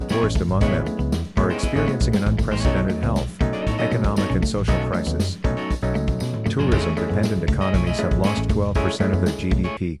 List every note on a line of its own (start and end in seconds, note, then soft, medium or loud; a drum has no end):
0.00 0.42 G#3 medium
0.00 0.42 B3 medium
0.00 0.42 C#4 medium
0.00 0.42 D#4 medium
0.09 0.25 B3 medium
0.09 0.25 E4 medium
0.09 0.25 G#4 medium
0.09 0.25 C#5 loud
0.09 muted picked electric bass stroke soft
0.09 muted clean electric guitar stroke soft
0.09 snare loud
0.09 tambourine loud
0.09 muted conga soft
0.23 0.32 A1 medium
0.23 0.33 C#4 medium
0.23 closed hi-hat medium
0.35 0.46 A3 medium
0.35 kick medium
0.35 open hi-hat medium
0.35 tambourine medium
0.35 muted conga soft
0.35 high conga medium
0.35 low conga medium
0.48 0.58 G#1 medium
0.48 closed hi-hat medium
0.48 tambourine soft
0.61 0.80 A1 loud
0.61 1.21 G#3 medium
0.61 0.76 B3 medium
0.61 1.21 B3 medium
0.61 1.21 C#4 medium
0.61 0.67 D#4 medium
0.61 0.76 E4 medium
0.61 0.76 G#4 medium
0.61 0.76 C#5 medium
0.61 kick loud
0.61 closed hi-hat medium
0.61 tambourine medium
0.61 muted conga soft
0.61 low conga medium
0.67 1.24 E4 medium
0.74 muted clean electric guitar stroke soft
0.74 closed hi-hat soft
0.86 0.97 A3 medium
0.86 closed hi-hat medium
0.86 tambourine soft
0.86 muted conga soft
0.86 high conga medium
0.99 1.08 C#2 medium
0.99 1.10 B3 medium
0.99 closed hi-hat medium
0.99 tambourine soft
0.99 high conga medium
1.12 1.21 E2 medium
1.12 snare loud
1.12 tambourine loud
1.24 closed hi-hat medium
1.24 high conga medium
1.37 1.47 A2 medium
1.37 1.67 G#3 medium
1.37 1.48 A3 medium
1.37 1.67 B3 medium
1.37 1.67 C#4 medium
1.37 1.67 E4 loud
1.37 kick loud
1.37 closed hi-hat medium
1.37 muted conga soft
1.37 low conga medium
1.49 1.62 B3 medium
1.49 1.62 E4 medium
1.49 1.62 G#4 medium
1.49 1.63 C#5 medium
1.49 closed hi-hat medium
1.49 tambourine soft
1.63 1.74 B3 medium
1.63 1.74 E4 medium
1.63 1.74 G#4 medium
1.63 1.75 D#5 medium
1.63 muted picked electric bass stroke soft
1.63 kick medium
1.63 closed hi-hat medium
1.63 tambourine medium
1.74 1.85 A1 medium
1.74 2.45 G#3 medium
1.74 2.45 B3 medium
1.74 1.91 B3 medium
1.74 2.45 C#4 medium
1.74 2.45 E4 medium
1.74 1.91 E4 medium
1.74 1.90 G#4 medium
1.74 1.90 C#5 medium
1.74 closed hi-hat soft
1.74 tambourine soft
1.88 1.99 A3 medium
1.88 closed hi-hat medium
1.88 tambourine soft
1.88 muted conga soft
2.00 2.10 B1 medium
2.00 kick medium
2.00 closed hi-hat medium
2.00 high conga medium
2.13 muted clean electric guitar stroke soft
2.13 snare loud
2.13 tambourine medium
2.13 muted conga soft
2.27 2.36 A1 medium
2.27 kick medium
2.27 closed hi-hat medium
2.38 2.48 G#1 medium
2.38 2.49 A3 medium
2.38 kick medium
2.38 open hi-hat medium
2.38 tambourine medium
2.38 muted conga soft
2.38 high conga medium
2.38 low conga medium
2.51 2.62 A1 medium
2.51 2.62 G#3 medium
2.51 2.64 B3 medium
2.51 2.65 E4 medium
2.51 2.65 G#4 medium
2.51 2.65 C#5 medium
2.51 snare soft
2.51 closed hi-hat medium
2.51 tambourine soft
2.64 2.83 B1 loud
2.64 3.24 F#3 medium
2.64 3.24 A3 medium
2.64 2.79 B3 medium
2.64 3.24 C#4 medium
2.64 3.24 D#4 medium
2.64 2.79 D#4 loud
2.64 2.80 A4 medium
2.64 2.80 C#5 loud
2.64 kick loud
2.64 closed hi-hat medium
2.64 tambourine medium
2.64 muted conga soft
2.64 low conga medium
2.77 muted clean electric guitar stroke soft
2.77 closed hi-hat soft
2.90 3.00 A3 medium
2.90 closed hi-hat medium
2.90 tambourine medium
2.90 muted conga soft
2.90 high conga medium
3.03 3.16 C#2 medium
3.03 3.13 B3 medium
3.03 closed hi-hat medium
3.03 tambourine soft
3.03 high conga medium
3.16 3.25 B1 medium
3.16 snare loud
3.16 tambourine medium
3.16 muted conga soft
3.27 closed hi-hat medium
3.27 high conga medium
3.41 3.50 B2 medium
3.41 3.71 F#3 medium
3.41 3.51 A3 medium
3.41 3.71 A3 medium
3.41 3.71 C#4 medium
3.41 3.71 D#4 loud
3.41 kick loud
3.41 closed hi-hat medium
3.41 low conga medium
3.53 3.65 B3 medium
3.53 3.65 D#4 medium
3.53 3.66 A4 medium
3.53 3.67 D#5 medium
3.53 closed hi-hat medium
3.53 tambourine soft
3.66 3.76 A2 medium
3.66 3.78 B3 medium
3.66 3.78 D#4 medium
3.66 3.78 A4 medium
3.66 3.78 C#5 medium
3.66 kick medium
3.66 closed hi-hat medium
3.66 tambourine medium
3.66 muted conga soft
3.78 4.49 F#3 medium
3.78 4.49 A3 medium
3.78 3.94 B3 medium
3.78 4.49 C#4 medium
3.78 4.49 D#4 medium
3.78 3.94 D#4 medium
3.78 3.94 A4 medium
3.78 3.93 D#5 medium
3.78 closed hi-hat medium
3.78 tambourine soft
3.91 4.01 B2 loud
3.91 4.02 A3 medium
3.91 closed hi-hat medium
3.91 tambourine soft
3.91 muted conga soft
4.04 kick medium
4.04 closed hi-hat medium
4.04 tambourine soft
4.04 high conga medium
4.16 4.32 B3 medium
4.16 4.32 D#4 medium
4.16 4.32 A4 medium
4.16 4.32 C#5 loud
4.16 muted clean electric guitar stroke soft
4.16 muted picked electric bass stroke soft
4.16 snare loud
4.16 tambourine loud
4.16 muted conga soft
4.30 4.40 B1 medium
4.30 4.40 C#4 medium
4.30 closed hi-hat medium
4.42 4.53 A3 medium
4.42 kick medium
4.42 open hi-hat medium
4.42 tambourine medium
4.42 muted conga soft
4.42 high conga medium
4.42 low conga medium
4.55 4.69 A1 medium
4.55 snare soft
4.55 closed hi-hat medium
4.68 4.87 B1 medium
4.68 5.28 F#3 medium
4.68 5.28 A3 medium
4.68 4.83 B3 medium
4.68 5.28 C#4 medium
4.68 5.28 D#4 medium
4.68 4.83 D#4 medium
4.68 4.83 A4 medium
4.68 4.83 C#5 medium
4.68 kick loud
4.68 closed hi-hat loud
4.68 tambourine medium
4.68 low conga medium
4.81 muted clean electric guitar stroke soft
4.81 closed hi-hat medium
4.94 5.04 A3 medium
4.94 closed hi-hat medium
4.94 tambourine medium
4.94 high conga medium
5.06 5.16 D#2 medium
5.06 5.17 B3 medium
5.06 closed hi-hat soft
5.06 tambourine soft
5.06 high conga medium
5.19 5.29 F#2 medium
5.19 snare loud
5.19 tambourine loud
5.31 closed hi-hat medium
5.31 high conga medium
5.44 5.54 B2 medium
5.44 5.74 F#3 medium
5.44 5.55 A3 medium
5.44 5.74 A3 medium
5.44 5.74 C#4 medium
5.44 5.74 D#4 medium
5.44 kick loud
5.44 closed hi-hat medium
5.44 low conga medium
5.57 5.72 B3 medium
5.57 5.72 D#4 medium
5.57 5.72 A4 medium
5.57 5.72 C#5 medium
5.57 closed hi-hat medium
5.57 tambourine soft
5.70 kick medium
5.70 closed hi-hat medium
5.70 tambourine medium
5.70 muted conga soft
5.82 5.92 B1 medium
5.82 6.52 F#3 medium
5.82 6.52 A3 medium
5.82 6.52 C#4 medium
5.82 6.52 D#4 medium
5.82 closed hi-hat medium
5.82 tambourine soft
5.95 6.08 C#2 medium
5.95 6.06 A3 medium
5.95 closed hi-hat medium
5.95 tambourine medium
5.95 muted conga soft
6.07 6.17 B1 medium
6.07 kick medium
6.07 closed hi-hat medium
6.07 tambourine soft
6.07 high conga medium
6.20 6.35 B2 loud
6.20 muted clean electric guitar stroke soft
6.20 snare medium
6.20 tambourine loud
6.34 6.44 A2 medium
6.34 high tom medium
6.46 6.57 A3 medium
6.46 mid tom loud
6.46 tambourine medium
6.46 muted conga soft
6.46 high conga medium
6.46 low conga medium
6.59 6.69 E1 loud
6.59 6.69 F#3 medium
6.59 6.71 B3 medium
6.59 6.72 D#4 medium
6.59 6.72 A4 medium
6.59 6.72 C#5 medium
6.59 floor tom loud
6.59 tambourine soft
6.71 6.81 F#1 medium
6.71 6.92 G#3 medium
6.71 6.92 A3 medium
6.71 6.92 C#4 medium
6.71 6.92 E4 medium
6.71 6.92 G#4 medium
6.71 6.93 C#5 medium
6.71 kick loud
6.71 crash loud
6.71 tambourine medium
6.71 low conga medium
6.84 muted clean electric guitar stroke soft
6.84 closed hi-hat medium
6.97 7.77 G#3 medium
6.97 7.08 A3 medium
6.97 7.77 A3 medium
6.97 7.77 C#4 medium
6.97 7.77 E4 medium
6.97 muted picked electric bass stroke soft
6.97 closed hi-hat medium
6.97 tambourine medium
6.97 muted conga soft
6.97 high conga medium
7.10 7.20 F#2 medium
7.10 7.20 B3 medium
7.10 closed hi-hat medium
7.10 high conga medium
7.23 snare loud
7.23 tambourine loud
7.23 muted conga soft
7.35 muted picked electric bass stroke soft
7.35 closed hi-hat medium
7.35 high conga medium
7.48 7.57 C#2 medium
7.48 7.59 A3 medium
7.48 kick loud
7.48 closed hi-hat loud
7.48 muted conga soft
7.48 low conga medium
7.60 7.73 A3 medium
7.60 7.73 E4 medium
7.60 7.74 G#4 medium
7.60 7.75 D#5 medium
7.60 closed hi-hat medium
7.60 tambourine soft
7.73 7.93 B1 medium
7.73 7.85 A3 medium
7.73 7.85 E4 medium
7.73 7.86 G#4 medium
7.73 7.86 C#5 medium
7.73 kick medium
7.73 closed hi-hat medium
7.73 tambourine medium
7.73 muted conga soft
7.85 8.02 A3 medium
7.85 8.01 E4 medium
7.85 8.01 G#4 medium
7.85 8.01 D#5 medium
7.85 closed hi-hat medium
7.85 tambourine soft
7.98 8.59 G#3 medium
7.98 8.09 A3 medium
7.98 8.58 A3 medium
7.98 8.59 C#4 medium
7.98 8.59 E4 medium
7.98 closed hi-hat medium
7.98 tambourine soft
7.98 muted conga soft
8.11 8.21 A1 medium
8.11 kick medium
8.11 closed hi-hat medium
8.11 high conga medium
8.24 8.39 A3 medium
8.24 8.39 E4 loud
8.24 8.39 G#4 loud
8.24 8.39 C#5 loud
8.24 muted clean electric guitar stroke soft
8.24 snare loud
8.24 tambourine loud
8.24 muted conga soft
8.37 8.47 A1 medium
8.37 8.48 C#4 medium
8.37 closed hi-hat medium
8.49 8.62 F#1 loud
8.49 8.60 A3 medium
8.49 kick loud
8.49 open hi-hat medium
8.49 tambourine medium
8.49 high conga medium
8.49 low conga medium
8.62 8.76 E1 medium
8.62 snare soft
8.62 closed hi-hat medium
8.62 tambourine soft
8.75 8.85 F#1 loud
8.75 8.95 G#3 medium
8.75 8.90 A3 medium
8.75 8.95 A3 medium
8.75 8.95 C#4 medium
8.75 8.90 E4 medium
8.75 8.95 E4 medium
8.75 8.90 G#4 loud
8.75 8.90 C#5 medium
8.75 kick loud
8.75 closed hi-hat medium
8.75 tambourine medium
8.75 muted conga soft
8.75 low conga medium
8.88 muted clean electric guitar stroke soft
8.88 closed hi-hat soft
9.00 9.77 G#3 medium
9.00 9.11 A3 medium
9.00 9.77 A3 medium
9.00 9.77 C#4 medium
9.00 9.77 E4 medium
9.00 muted picked electric bass stroke soft
9.00 closed hi-hat medium
9.00 tambourine medium
9.00 muted conga soft
9.00 high conga medium
9.13 9.23 F#2 medium
9.13 9.24 B3 medium
9.13 closed hi-hat soft
9.13 tambourine soft
9.13 high conga medium
9.26 snare loud
9.26 tambourine loud
9.26 muted conga soft
9.38 muted picked electric bass stroke soft
9.38 closed hi-hat medium
9.38 high conga medium
9.51 9.61 B1 medium
9.51 9.62 A3 medium
9.51 kick loud
9.51 closed hi-hat medium
9.51 muted conga soft
9.51 low conga medium
9.63 9.76 A3 medium
9.63 9.76 E4 medium
9.63 9.77 G#4 medium
9.63 9.77 C#5 medium
9.63 closed hi-hat medium
9.63 tambourine soft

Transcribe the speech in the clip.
poorest among them, are experiencing an unprecedented health, economic, and social crisis tourism dependent economies have lost 12% of their GDP